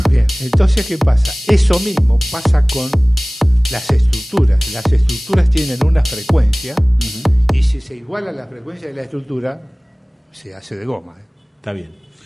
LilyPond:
\new DrumStaff \with { instrumentName = "Drums" } \drummode { \time 4/4 \tempo 4 = 125 bd8 hho8 bd8 hho8 bd8 hho8 bd8 hho8 | bd8 hho8 bd8 hho8 bd8 hho8 bd8 hho8 | bd8 hho8 bd8 hho8 bd8 hho8 bd8 hho8 | bd8 hho8 bd8 hho8 bd8 hho8 bd8 bd8 |
r4 r4 r4 r4 | r4 r4 r4 r4 | }